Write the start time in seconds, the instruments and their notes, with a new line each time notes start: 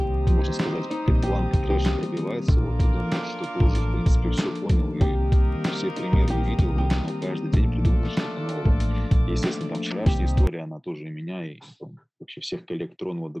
Already playing: fingered electric bass C2, tine electric piano D#3 G3 A#3 C4 G4, horn section C4 D#4 G4 C5, nylon-string guitar G4, string section C5 A#5 D#6
0.27 kick, closed hi-hat
0.59 finger snap, snare, closed hi-hat
0.90 nylon-string guitar D#4, closed hi-hat
1.07 fingered electric bass A#1, tine electric piano D#3 G3 A#3 C4 G4, kick
1.22 nylon-string guitar G4, closed hi-hat
1.53 fingered electric bass C2, kick, closed hi-hat
1.69 tine electric piano D#3 G3 A#3 C4 G4, nylon-string guitar G4
1.85 finger snap, snare, closed hi-hat
2.03 closed hi-hat
2.15 tine electric piano D#3 G3 A#3 C4 G4, closed hi-hat
2.46 fingered electric bass A#1, tine electric piano F3 A#3 D4 A4, string section A#3 A5 D6, horn section A#3 D4 F4 A#4, kick, closed hi-hat
2.80 kick, closed hi-hat
3.12 finger snap, snare, closed hi-hat
3.44 closed hi-hat
3.60 fingered electric bass A1, tine electric piano F3 A#3 D4 A4, kick
3.75 closed hi-hat
4.06 fingered electric bass A#1, kick, closed hi-hat
4.23 tine electric piano F3 A#3 D4 A4
4.38 finger snap, snare, closed hi-hat
4.55 closed hi-hat
4.68 tine electric piano F3 A3 A#3 D4 A4, kick, closed hi-hat
4.98 fingered electric bass C2, tine electric piano D#3 G3 A#3 C4 G4, horn section A#3 D#4 G4 A#4, nylon-string guitar G4, string section C5 A#5 D#6, kick, closed hi-hat
5.32 kick, closed hi-hat
5.64 finger snap, snare, closed hi-hat
5.96 nylon-string guitar D#4, closed hi-hat
6.12 fingered electric bass A#1, tine electric piano D#3 G3 A#3 C4 G4, kick
6.28 nylon-string guitar G4, closed hi-hat
6.59 fingered electric bass C2, kick, closed hi-hat
6.74 tine electric piano D#3 G3 A#3 C4 G4
6.78 nylon-string guitar G4
6.90 finger snap, snare, closed hi-hat
7.08 closed hi-hat
7.20 tine electric piano D#3 G3 A#3 C4 G4, closed hi-hat
7.52 fingered electric bass A#1, tine electric piano F3 A3 A#3 D4 A4, horn section A3 D4 F4 A4, string section A4 A5 D6, kick, closed hi-hat
7.85 kick, closed hi-hat
8.03 snare
8.17 finger snap, snare, closed hi-hat
8.49 closed hi-hat
8.65 fingered electric bass A1, tine electric piano F3 A3 A#3 D4 A4, kick
8.80 closed hi-hat
9.11 fingered electric bass A#1, kick, closed hi-hat
9.28 tine electric piano F3 A3 A#3 D4 A4
9.43 finger snap, snare, closed hi-hat
9.61 closed hi-hat
9.73 tine electric piano F3 A3 A#3 D4 A4, closed hi-hat
10.03 fingered electric bass C2, tine electric piano D#3 G3 A#3 C4 G4, horn section C4 D#4 G4 C5, nylon-string guitar G4, string section C5 A#5 D#6, kick, closed hi-hat
10.37 kick, closed hi-hat